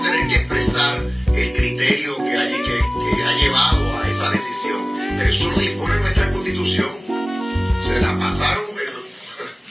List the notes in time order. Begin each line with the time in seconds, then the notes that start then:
Already playing: B3 D4 F#4 B4
0.06 B4, closed hi-hat
0.21 B2
0.36 kick, closed hi-hat
0.50 A1 B3 D4 F#4 B4, snare, closed hi-hat
0.66 B2, snare, closed hi-hat
0.97 B1, open hi-hat
1.27 B1 B3 D4 F#4 B4, kick, closed hi-hat
1.43 closed hi-hat
1.58 B2, kick, closed hi-hat
1.89 snare, closed hi-hat
2.04 closed hi-hat
2.19 B3 D4 F#4 C#5, closed hi-hat
2.50 D5, closed hi-hat
2.65 B2, closed hi-hat
2.80 B4, kick, closed hi-hat
2.95 A1 B3 D4 F#4 B4, snare, closed hi-hat
3.11 B2, snare, closed hi-hat
3.42 B1, kick, open hi-hat
3.57 closed hi-hat
3.71 G1 G3 B3 D4 F4 G4 A4 D5, kick, closed hi-hat
3.87 closed hi-hat
4.03 G2, closed hi-hat
4.33 B4, snare, closed hi-hat
4.64 B3 D4 F4 A4, closed hi-hat
4.94 G4, closed hi-hat
5.10 G2
5.25 kick, closed hi-hat
5.40 F1 B3 D4 F4 B4, closed hi-hat
5.55 G2, snare, closed hi-hat
5.72 snare
5.86 G1, open hi-hat
6.16 F#1 F#3 A#3 C#4 E4 F#4, kick, closed hi-hat
6.32 closed hi-hat
6.47 F#2, snare, closed hi-hat
6.77 snare, closed hi-hat
6.93 closed hi-hat
7.08 A#3 C#4 E4 F#4 A#4, closed hi-hat
7.27 F#4
7.39 A#4, closed hi-hat
7.54 F#2, closed hi-hat
7.70 A#4, kick, closed hi-hat
7.84 E1 A#3 C#4 E4 F#4, closed hi-hat
8.00 F#2, snare, closed hi-hat
8.17 snare
8.31 F#1, open hi-hat
8.46 closed hi-hat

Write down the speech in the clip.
tener que expresar el criterio que ha, llevado a esa decisión. Pero eso lo dispone nuestra constitución. Se la pasaron,